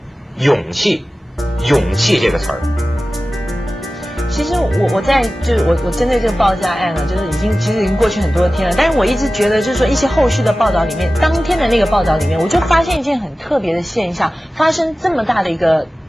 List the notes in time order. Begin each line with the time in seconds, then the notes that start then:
1.38 A#1 A#2, shaker
1.58 A#3, shaker
1.72 A#1 D4, shaker
1.92 A#2 G4, shaker
2.07 F3, shaker
2.26 G1 D4, shaker
2.42 G4, shaker
2.61 D2 D4, shaker
2.77 A#2, shaker
2.96 F1 A#3, shaker
3.12 D4, shaker
3.32 G4, shaker
3.47 F3, shaker
3.67 D4, shaker
3.82 G4, shaker
4.02 D4, shaker
4.17 A#1 A#2, shaker
4.36 A#3, shaker
4.52 A#1 D4, shaker
4.71 A#2 G4, shaker
4.87 F3, shaker
5.06 G1 D4, shaker
5.21 G4, shaker
5.41 D2 D4, shaker
5.56 A#2, shaker
5.76 F1 A#3, shaker
5.92 D4, shaker
6.11 G4, shaker
6.26 F3, shaker
6.46 D4, shaker
6.61 G4, shaker
6.81 D4
6.96 A#1 A#2, shaker
7.16 D#4, shaker
7.31 A#1 G4, shaker
7.50 A#2 C5, shaker
7.65 G#3, shaker
7.84 G#1 G4, shaker
8.01 C5, shaker
8.20 D2 G4, shaker
8.35 A#2, shaker
8.55 F1 D#4, shaker
8.70 G4, shaker
8.89 C5, shaker
9.05 G#3, shaker
9.24 G4, shaker
9.40 C5, shaker
9.59 G4, shaker
9.75 A#1 A#2, shaker
9.94 D#4, shaker
10.10 A#1 G4
10.30 A#2 C5, shaker
10.45 G#3, shaker
10.64 G#1 G4, shaker
10.80 C5
10.91 shaker
10.99 D2 G4, shaker
11.15 A#2, shaker
11.34 F1 D#4, shaker
11.50 G4, shaker
11.69 C5, shaker
11.85 G#3, shaker
12.04 G#1 G4, shaker
12.19 F2 C5, shaker
12.39 G4, shaker
12.54 A#1 A#2, kick, shaker
12.89 A#1 A#3, shaker